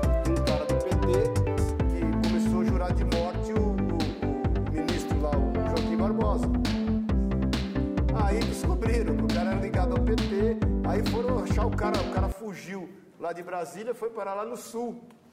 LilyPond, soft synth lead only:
\new Staff \with { instrumentName = "Soft synth lead" } { \time 4/4 \key a \minor \tempo 4 = 136 e''8 d''8 c''4 b'4. r8 | r8 a4. c'16 b8. a8 a8 | g4. r2 r8 | r8 a4. c'16 b8. a8 a8 |
g4. r2 r8 | r8 a4. c'16 b8. a8 a8 | g4. r2 r8 | }